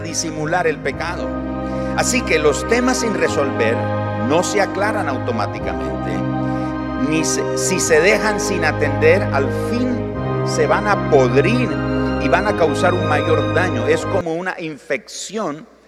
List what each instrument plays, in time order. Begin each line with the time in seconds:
Already playing: grand piano G#2 D#3 C4 D#4 C5
0.06 double bass section G#1, cello section G#2, grand piano C4, viola section D#4, violin section D#5 D#6
0.28 viola section C4, violin section C5 C6
0.36 grand piano D#3
0.50 viola section D#4, violin section D#5 D#6
0.64 grand piano C4
0.71 viola section C4, violin section C5 C6
0.90 double bass section C2, grand piano C2, cello section C3, viola section C4 D#4, clarinet D#4, violin section D#4 D#5, oboe C5, flute section D#6
1.18 grand piano C4 D#4 C5
1.31 violin section G5
1.45 grand piano C4 D#4 C5
1.70 grand piano C4 D#4 C5, french horn section D#4
1.97 grand piano C4 D#4 C5
2.10 violin section C6
2.24 grand piano C4 D#4 C5
2.49 grand piano C4 D#4 C5, french horn section G4, violin section A#5
2.75 grand piano C4 D#4 C5
3.02 grand piano C4 D#4 C5
3.25 double bass section G#1, cello section G#2, grand piano G#2, french horn section G#4, violin section G#5
3.53 grand piano C4 D#4 C5
3.64 french horn section C5
3.79 grand piano C4 D#4 C5
4.03 grand piano C4 D#4 C5, french horn section D#4
4.30 grand piano C4 D#4 C5
4.41 french horn section F4, violin section G5
4.56 grand piano C4 D#4 C5
4.81 grand piano C4 D#4 C5, french horn section D#4, violin section G#5
5.09 grand piano C4 D#4 C5
5.21 french horn section F4
5.34 grand piano C4 D#4 C5
5.58 grand piano C2, double bass section C2, cello section C3, timpani C3, viola section C4 D#4, violin section D#4 D#5 G5, clarinet D#4, french horn section G4, oboe C5, flute section D#6
5.87 grand piano C4 D#4 C5
6.00 french horn section D#4
6.12 grand piano C4 D#4 C5
6.38 grand piano C4 D#4 C5
6.63 grand piano C4 D#4 C5
6.75 violin section C6
6.88 grand piano C4 D#4 C5
7.13 grand piano C4 D#4 C5, french horn section G4, violin section A#5
7.38 grand piano C4 D#4 C5
7.64 grand piano C4 D#4 C5
7.88 double bass section G#1, grand piano G#2, cello section G#2, french horn section G#4, violin section G#5
8.14 grand piano C4 D#4 C5
8.40 grand piano C4 D#4 C5
8.65 grand piano C4 D#4 C5, french horn section C5, violin section G#5
8.89 grand piano C4 D#4 C5
9.15 grand piano C4 D#4 C5
9.39 grand piano C4 D#4 C5, french horn section A#4
9.66 grand piano C4 D#4 C5
9.76 french horn section G#4
9.90 grand piano C4 D#4 C5
10.13 double bass section C2, grand piano C2, cello section C3, timpani C3, viola section G3 D#4, clarinet D#4, french horn section G4, violin section G4 D#5 C6, oboe C5, flute section D#6
10.33 viola section C4 G4, violin section D#4 C5
10.41 grand piano C4 D#4 C5
10.51 viola section G3 D#4, violin section G4 D#5
10.68 grand piano C4 D#4 C5, violin section D#4
10.72 viola section C4 G4, violin section C5
10.90 double bass section C2, cello section C3, viola section G3 D#4, grand piano C4 D#4 C5, french horn section F4, violin section G4 D#5
11.11 viola section C4 G4, violin section D#4 C5
11.18 grand piano C4 D#4 C5
11.30 viola section G3 D#4, french horn section D#4, violin section G4 D#5 D#6
11.44 grand piano C4 D#4 C5
11.49 viola section C4 G4, violin section D#4 C5
11.67 double bass section C2, cello section C3, viola section G3 D#4, grand piano C4 D#4 C5, violin section G4 D#5 F6, french horn section G#4
11.87 viola section C4 G4, violin section D#4 C5
11.96 grand piano C4 D#4 C5
12.07 viola section G3 D#4, violin section G4 D#5, french horn section G4
12.21 grand piano C4 D#4 C5
12.26 viola section C4 G4, violin section D#4 C5
12.44 double bass section G#1, cello section G#2, grand piano G#2, viola section G#3 D#4, clarinet D#4, french horn section G#4, violin section G#4 D#5 D#6, oboe C5, flute section D#6
12.65 viola section C4 G#4, violin section D#4 C5
12.74 grand piano C4 D#4 C5
12.85 viola section G#3 D#4, violin section G#4 D#5, french horn section A#4
12.99 grand piano C4 D#4 C5
13.04 viola section C4 G#4, violin section D#4 C5
13.21 double bass section G#1, cello section G#2, viola section G#3 D#4, grand piano C4 D#4 C5, french horn section C5
13.26 violin section G#4 D#5
13.42 viola section C4 G#4, violin section D#4 C5
13.49 grand piano C4 D#4 C5
13.60 viola section G#3 D#4, french horn section A#4
13.65 violin section G#4 D#5
13.73 grand piano C4 D#4 C5
13.81 viola section C4 G#4, violin section D#4 C5
13.98 double bass section G#1, cello section G#2, viola section G#3 D#4, grand piano C4 D#4 C5, clarinet D#4, violin section G#4 C6, french horn section C5, oboe C5, flute section D#6
14.03 violin section D#5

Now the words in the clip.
disimular el pecado. Así que los temas sin resolver no se aclaran automáticamente, ni si se dejan sin atender, al fin se van a podrir y van a causar un mayor daño. Es como una infección